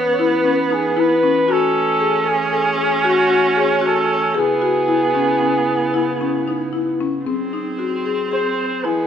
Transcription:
0.00 4.32 E3 medium
0.00 1.48 B3 loud
0.00 1.32 C#4 medium
0.00 1.32 B4 medium
0.13 0.23 C#5 medium
0.19 0.41 E4 medium
0.19 0.75 B4 medium
0.45 0.66 C#4 medium
0.70 0.92 D#4 medium
0.70 1.01 G#4 medium
0.97 1.18 E4 medium
0.97 1.53 B4 loud
1.23 1.45 C#4 medium
1.48 4.33 A3 medium
1.48 4.37 C#4 loud
1.48 1.92 F#4 medium
1.48 4.33 F#4 medium
1.48 2.32 A4 loud
2.00 2.22 G#4 medium
2.25 2.48 A4 medium
2.30 3.07 G#4 loud
2.52 2.74 A4 medium
2.78 3.00 G#4 medium
3.04 3.26 F#4 medium
3.09 3.61 F#4 medium
3.30 3.52 F#4 medium
3.56 3.79 G#4 medium
3.56 3.85 C#5 loud
3.82 4.26 F#4 medium
3.86 4.41 A4 medium
4.34 7.24 C#3 medium
4.34 6.99 B3 medium
4.34 7.23 B3 medium
4.34 7.24 E4 medium
4.34 4.57 G#4 medium
4.39 6.75 G#4 loud
4.62 4.84 F#4 medium
4.88 5.10 E4 medium
5.15 5.37 C#4 medium
5.41 5.85 C#4 medium
5.94 6.16 E4 medium
6.21 6.43 C#4 medium
6.48 6.69 D#4 medium
6.73 6.95 E4 medium
7.01 7.22 C#4 medium
7.25 8.82 F#3 medium
7.25 8.85 C4 medium
7.25 8.82 C4 medium
7.25 7.49 C4 medium
7.25 9.06 G#4 medium
7.53 7.75 D#4 medium
7.79 8.01 F#4 medium
8.05 8.27 G#4 medium
8.31 8.75 G#4 medium
8.31 8.86 C5 medium
8.84 9.06 E3 medium
8.84 9.06 B3 medium
8.84 9.06 E4 medium
8.84 9.06 G#4 medium
8.84 9.06 D#5 soft

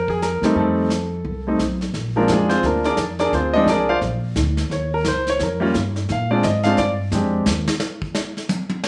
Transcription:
0.00 0.38 F2 medium
0.08 0.23 G#4 medium
0.08 kick soft
0.22 0.58 A#4 medium
0.22 snare medium
0.22 hi-hat pedal soft
0.42 0.54 D#2 medium
0.42 0.88 G3 medium
0.42 0.89 A3 medium
0.42 0.89 C4 medium
0.42 0.89 D#4 medium
0.42 snare soft
0.55 1.21 F2 medium
0.55 1.56 A4 medium
0.55 brush sweep soft
0.90 snare medium
0.90 hi-hat pedal soft
1.25 1.57 C2 medium
1.25 brush sweep soft
1.47 1.59 G3 medium
1.47 1.59 A3 medium
1.47 1.59 C4 medium
1.47 1.59 D#4 medium
1.59 1.92 B1 medium
1.59 snare medium
1.59 hi-hat pedal soft
1.81 snare soft
1.94 2.27 A#1 medium
1.94 brush sweep soft
1.94 snare soft
2.16 2.28 F3 medium
2.16 2.28 G#3 medium
2.16 2.29 A#3 medium
2.16 2.28 C4 medium
2.16 2.29 D4 medium
2.16 2.30 F4 medium
2.16 2.29 A#4 medium
2.28 2.62 F2 medium
2.28 2.48 G#4 medium
2.28 snare medium
2.28 hi-hat pedal soft
2.32 2.51 G#3 medium
2.32 2.51 D4 medium
2.32 2.49 F4 medium
2.49 2.62 C4 medium
2.49 2.63 F4 medium
2.49 2.63 G#4 medium
2.49 2.63 C5 medium
2.49 snare soft
2.63 2.97 D2 medium
2.63 2.85 A#3 soft
2.63 2.85 D4 medium
2.63 2.85 F4 medium
2.63 2.84 A#4 medium
2.63 brush sweep soft
2.63 snare soft
2.84 2.99 D4 medium
2.84 2.98 G#4 medium
2.84 2.98 A#4 medium
2.84 2.98 D5 medium
2.84 snare soft
2.97 3.31 F2 medium
2.97 snare medium
2.97 hi-hat pedal medium
3.19 3.33 D4 medium
3.19 3.32 G#4 medium
3.19 3.33 A#4 medium
3.19 3.32 D5 medium
3.19 snare soft
3.32 3.65 D2 medium
3.32 3.54 C4 soft
3.32 3.55 F4 medium
3.32 3.54 G#4 soft
3.32 3.54 C5 medium
3.32 brush sweep soft
3.32 snare soft
3.53 3.67 F3 medium
3.53 3.67 G#3 medium
3.53 3.67 C4 medium
3.53 3.67 D4 medium
3.53 3.67 D#4 medium
3.53 3.67 D#5 medium
3.66 4.00 C2 medium
3.66 3.88 D5 medium
3.66 snare medium
3.66 hi-hat pedal medium
3.70 3.90 D4 medium
3.70 3.90 G#4 medium
3.70 3.90 A#4 medium
3.89 3.97 F4 medium
3.89 3.97 C5 medium
3.89 3.97 D5 medium
3.89 3.97 F5 medium
4.01 4.35 A#1 medium
4.01 brush sweep soft
4.01 snare soft
4.36 4.69 D2 medium
4.36 snare medium
4.36 hi-hat pedal medium
4.57 snare soft
4.70 5.04 D#2 medium
4.70 4.93 C#5 medium
4.70 brush sweep medium
4.70 snare soft
4.94 5.06 A#4 medium
5.05 5.39 C#2 medium
5.05 5.28 C5 medium
5.05 snare medium
5.05 hi-hat pedal soft
5.27 5.41 C#5 medium
5.27 snare soft
5.39 5.74 F2 medium
5.39 5.62 A#4 medium
5.39 brush sweep soft
5.39 snare soft
5.60 5.72 G3 medium
5.60 5.73 A#3 medium
5.60 5.73 C#4 medium
5.60 5.73 F4 medium
5.74 6.08 G2 medium
5.74 snare medium
5.74 hi-hat pedal soft
5.96 snare soft
6.09 6.43 A#2 medium
6.09 6.31 F5 medium
6.09 brush sweep medium
6.09 snare soft
6.31 6.42 G#3 medium
6.31 6.42 C4 medium
6.31 6.43 D4 medium
6.31 6.43 F4 medium
6.31 6.43 D5 medium
6.43 6.77 G#2 medium
6.43 6.65 D#5 medium
6.43 snare medium
6.43 hi-hat pedal medium
6.63 6.77 G#3 medium
6.63 6.77 C4 medium
6.63 6.77 D4 medium
6.63 6.77 F5 loud
6.63 snare soft
6.68 6.78 F4 medium
6.77 7.11 G2 medium
6.77 6.91 D5 medium
6.77 brush sweep soft
6.77 snare soft
7.12 7.45 F2 medium
7.12 7.47 G#3 medium
7.12 7.47 C4 soft
7.12 7.48 D4 soft
7.12 7.48 G4 medium
7.12 snare medium
7.12 hi-hat pedal medium
7.46 7.67 D#2 medium
7.46 snare medium
7.68 snare medium
7.80 snare medium
7.80 hi-hat pedal medium
8.02 kick medium
8.15 snare loud
8.37 snare soft
8.49 hi-hat pedal medium
8.49 high tom loud
8.69 high tom medium
8.84 snare loud

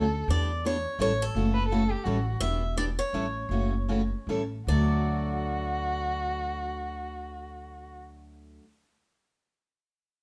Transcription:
0.00 0.23 D2 medium
0.00 0.26 A4 medium
0.28 0.85 E2 medium
0.28 0.50 E3 medium
0.28 0.50 B3 medium
0.28 0.50 D4 medium
0.28 0.51 G4 medium
0.28 0.66 D5 medium
0.65 0.76 E3 medium
0.65 0.76 B3 medium
0.65 0.76 D4 medium
0.65 0.76 G4 medium
0.65 0.98 C#5 medium
0.99 1.27 A1 medium
0.99 1.10 E3 medium
0.99 1.11 G3 medium
0.99 1.11 C#4 medium
0.99 1.11 E4 medium
0.99 1.11 A4 medium
0.99 1.23 C#5 medium
1.22 2.24 A4 medium
1.35 1.91 F#1 medium
1.35 1.56 C#3 medium
1.35 1.57 E3 medium
1.35 1.57 A3 medium
1.35 1.57 C#4 medium
1.35 1.57 F#4 medium
1.54 1.68 B4 medium
1.69 1.82 C#3 medium
1.69 1.82 E3 medium
1.69 1.82 A3 medium
1.69 1.83 C#4 medium
1.69 1.82 F#4 medium
1.69 1.93 A4 medium
1.91 2.05 G4 medium
2.04 2.34 A1 medium
2.04 2.17 E3 medium
2.04 2.17 G3 medium
2.04 2.17 C#4 medium
2.04 2.17 E4 medium
2.04 2.34 F#4 medium
2.04 2.17 A4 medium
2.40 2.98 E1 medium
2.40 2.62 E3 medium
2.40 2.63 B3 medium
2.40 2.63 D4 medium
2.40 2.63 G4 medium
2.40 2.77 E5 loud
2.77 2.88 E3 medium
2.77 2.88 B3 medium
2.77 2.89 D4 medium
2.77 2.89 G4 medium
2.77 2.83 D5 medium
2.99 4.27 C#5 medium
3.13 3.43 A1 medium
3.13 3.25 E3 medium
3.13 3.25 G3 medium
3.13 3.25 C#4 medium
3.13 3.25 E4 medium
3.13 3.25 A4 medium
3.49 4.11 F#1 medium
3.49 3.73 C#3 medium
3.49 3.73 E3 medium
3.49 3.73 A3 medium
3.49 3.73 C#4 medium
3.49 3.74 F#4 medium
3.88 4.01 C#3 medium
3.88 4.01 E3 medium
3.88 4.01 A3 medium
3.88 4.01 C#4 medium
3.88 4.01 F#4 medium
4.27 4.60 A1 medium
4.27 4.41 E3 medium
4.27 4.41 G3 medium
4.27 4.41 C#4 medium
4.27 4.41 E4 medium
4.27 4.41 A4 medium
4.67 8.57 D2 medium
4.67 8.63 D3 medium
4.67 8.64 F#3 medium
4.67 8.64 A3 medium
4.67 7.96 F#4 medium
4.67 8.59 D5 medium
4.72 8.66 F#4 medium

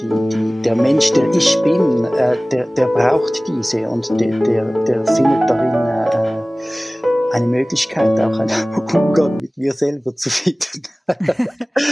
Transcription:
0.00 0.13 G#4 medium
0.11 1.10 A2 soft
0.11 0.79 A4 medium
0.79 0.96 C#5 medium
0.98 1.13 A4 medium
1.13 4.06 E3 soft
1.13 4.06 A3 soft
1.13 4.06 C#4 soft
1.13 1.46 B4 medium
1.46 1.62 C#5 medium
1.63 1.79 B4 medium
1.80 2.11 A4 medium
2.12 2.79 A4 medium
2.79 2.95 B4 medium
2.96 3.12 G#4 medium
3.11 3.76 A4 medium
4.10 5.06 A2 soft
4.41 4.75 G#4 medium
4.75 5.09 A4 medium
5.07 7.97 E3 soft
5.07 7.97 A3 soft
5.07 7.97 E4 soft
5.07 5.25 E5 medium
5.25 5.42 G#5 medium
5.41 5.58 F#5 medium
5.59 5.75 E5 medium
5.74 6.06 D5 medium
6.06 7.04 C#5 medium
7.04 8.00 B4 medium
7.99 8.93 A2 medium
7.99 8.95 C#5 medium
8.95 9.40 F#3 soft
8.95 9.40 A3 soft
8.95 9.40 D4 soft
8.95 9.40 D5 medium

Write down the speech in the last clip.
Die, die, der Mensch, der ich bin, äh, der, der braucht diese und der, der, der findet darin äh, eine Möglichkeit, auch einen Umgang mit mir selber zu finden.